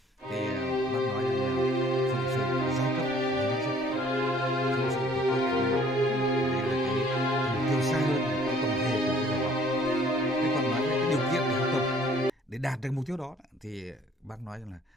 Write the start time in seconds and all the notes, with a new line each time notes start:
0.23 C3 D#4 G4 C5
0.73 G4
1.21 F4
2.15 F4 G4
2.60 D#4
3.05 D4 D5
3.51 D#4
3.95 C3 F4 G#4 C5
4.40 G#4
4.84 G4 A#4
5.33 F4
5.73 F4 G#4
6.22 F4
6.67 G4 G#4 C5
7.13 F4
7.56 C3 D#4 G4 C5
8.02 F4
8.47 D#4 G4 D#5
8.93 G#4
9.38 G4 C5
9.82 F4
10.27 G4 C5
10.74 G#4
11.17 C3 F4 G4 D5
12.12 F4 G4 D5